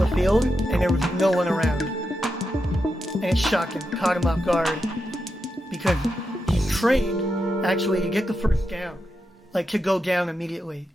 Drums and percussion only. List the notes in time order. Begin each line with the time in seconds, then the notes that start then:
0.29 closed hi-hat
0.42 closed hi-hat
0.59 closed hi-hat
0.89 kick, closed hi-hat
1.03 clap, closed hi-hat
1.20 closed hi-hat
1.33 percussion blips
1.63 kick, closed hi-hat
1.80 closed hi-hat, percussion blips
2.24 clap, closed hi-hat
2.41 closed hi-hat
2.54 kick
2.64 kick
2.74 kick
3.01 closed hi-hat
3.04 closed hi-hat
3.08 closed hi-hat
3.10 closed hi-hat
3.32 kick, closed hi-hat
3.45 clap
3.62 closed hi-hat
3.71 closed hi-hat
3.81 closed hi-hat
3.92 percussion blips
4.06 closed hi-hat
4.23 kick, closed hi-hat
4.53 closed hi-hat
4.66 clap, closed hi-hat
4.83 closed hi-hat
5.14 closed hi-hat
5.27 closed hi-hat
5.44 closed hi-hat
5.74 closed hi-hat
5.87 kick, clap, closed hi-hat
6.05 closed hi-hat
6.48 kick, floor tom, crash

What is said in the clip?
the field, and there was no one around. And it's shocking. It caught him off guard because he's trained actually to get the first down, like to go down immediately,